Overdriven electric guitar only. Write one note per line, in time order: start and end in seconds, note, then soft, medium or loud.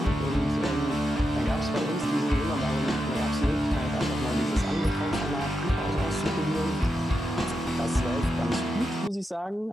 0.04 0.31 D3 loud
0.04 0.32 A3 loud
0.04 0.33 D4 loud
0.31 0.61 D3 loud
0.31 0.62 A3 loud
0.31 0.62 D4 loud
0.61 0.88 D3 medium
0.61 0.89 A3 medium
0.61 0.90 D4 medium
0.89 1.15 D3 medium
0.89 1.15 A3 loud
0.89 1.17 D4 loud
1.16 1.44 D3 loud
1.16 1.45 A3 medium
1.16 1.46 D4 loud
1.46 1.74 D3 medium
1.46 1.74 A3 loud
1.46 1.76 D4 loud
1.75 2.00 D3 loud
1.75 2.01 A3 loud
1.75 2.02 D4 loud
2.01 2.27 D3 medium
2.01 2.28 A3 medium
2.01 2.30 D4 loud
2.28 2.55 D3 loud
2.28 2.57 A3 loud
2.28 2.58 D4 loud
2.56 2.83 D3 medium
2.56 2.84 A3 medium
2.56 2.85 D4 medium
2.84 3.12 D3 medium
2.84 3.13 A3 medium
2.84 3.14 D4 medium
3.13 3.41 D3 medium
3.13 3.42 A3 loud
3.13 3.43 D4 loud
3.42 3.70 D3 medium
3.42 3.72 A3 loud
3.42 3.73 D4 loud
3.72 3.99 D3 medium
3.72 4.00 A3 loud
3.72 4.00 D4 medium
4.00 4.29 D3 loud
4.00 4.29 A3 loud
4.00 4.30 D4 loud
4.30 4.56 D3 medium
4.30 4.56 A3 loud
4.30 4.56 D4 medium
4.58 4.85 G2 medium
4.58 4.85 D3 loud
4.58 4.86 G3 loud
4.86 5.11 G2 medium
4.86 5.11 D3 loud
4.86 5.12 G3 loud
5.12 5.38 G2 medium
5.12 5.39 D3 medium
5.12 5.39 G3 medium
5.39 5.67 G2 medium
5.39 5.68 D3 loud
5.39 5.69 G3 loud
5.68 5.96 G2 medium
5.68 5.96 D3 medium
5.68 5.97 G3 loud
5.97 6.25 G2 medium
5.97 6.26 D3 loud
5.97 6.26 G3 loud
6.26 6.50 G2 loud
6.26 6.51 D3 loud
6.26 6.52 G3 loud
6.51 6.79 G2 medium
6.51 6.79 D3 loud
6.51 6.80 G3 medium
6.80 7.07 E2 loud
6.80 7.08 B2 loud
6.80 7.09 E3 loud
7.09 7.36 E2 medium
7.09 7.37 B2 loud
7.09 7.38 E3 loud
7.37 7.65 E2 medium
7.37 7.66 B2 medium
7.37 7.66 E3 medium
7.66 7.95 E2 medium
7.66 7.95 B2 medium
7.66 7.95 E3 loud
7.96 8.21 E2 loud
7.96 8.22 B2 loud
7.96 8.23 E3 loud
8.22 8.50 E2 medium
8.22 8.51 B2 loud
8.22 8.52 E3 loud
8.52 8.80 E2 loud
8.52 8.80 B2 loud
8.52 8.81 E3 loud
8.81 9.06 E2 medium
8.81 9.06 B2 loud
8.81 9.07 E3 loud